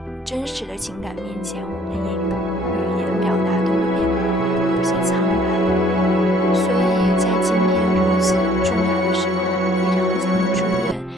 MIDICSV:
0, 0, Header, 1, 5, 480
1, 0, Start_track
1, 0, Tempo, 500000
1, 10476, End_track
2, 0, Start_track
2, 0, Title_t, "Synth texture"
2, 0, Program_c, 0, 99
2, 286, Note_on_c, 0, 83, 67
2, 290, Note_on_c, 0, 71, 72
2, 9169, Note_off_c, 0, 83, 0
2, 9174, Note_off_c, 0, 71, 0
2, 9181, Note_on_c, 0, 83, 80
2, 9185, Note_on_c, 0, 71, 77
2, 10476, Note_off_c, 0, 71, 0
2, 10476, Note_off_c, 0, 83, 0
2, 10476, End_track
3, 0, Start_track
3, 0, Title_t, "Ambient pad"
3, 0, Program_c, 1, 92
3, 301, Note_on_c, 1, 54, 74
3, 384, Note_on_c, 1, 64, 74
3, 1048, Note_on_c, 1, 68, 74
3, 1112, Note_on_c, 1, 73, 90
3, 9184, Note_off_c, 1, 68, 0
3, 9639, Note_on_c, 1, 59, 84
3, 10476, Note_off_c, 1, 54, 0
3, 10476, Note_off_c, 1, 59, 0
3, 10476, Note_off_c, 1, 64, 0
3, 10476, Note_off_c, 1, 73, 0
3, 10476, End_track
4, 0, Start_track
4, 0, Title_t, "Tine electric piano"
4, 0, Program_c, 2, 4
4, 483, Control_c, 2, 64, 127
4, 1409, Note_on_c, 2, 54, 42
4, 2153, Note_on_c, 2, 56, 37
4, 2302, Note_off_c, 2, 54, 0
4, 2529, Note_on_c, 2, 59, 49
4, 2893, Note_on_c, 2, 61, 42
4, 3229, Note_off_c, 2, 59, 0
4, 3685, Note_off_c, 2, 56, 0
4, 4418, Note_off_c, 2, 61, 0
4, 5467, Note_on_c, 2, 66, 57
4, 5467, Note_on_c, 2, 78, 58
4, 5835, Note_on_c, 2, 64, 52
4, 6167, Note_off_c, 2, 66, 0
4, 6995, Note_off_c, 2, 78, 0
4, 7368, Note_off_c, 2, 64, 0
4, 9178, Note_on_c, 2, 54, 39
4, 9199, Control_c, 2, 64, 0
4, 9378, Control_c, 2, 64, 127
4, 9933, Note_on_c, 2, 56, 42
4, 10084, Note_off_c, 2, 54, 0
4, 10476, Note_off_c, 2, 56, 0
4, 10476, End_track
5, 0, Start_track
5, 0, Title_t, "Synth drone"
5, 0, Program_c, 3, 95
5, 299, Note_on_c, 3, 54, 74
5, 10476, Note_off_c, 3, 54, 0
5, 10476, End_track
0, 0, End_of_file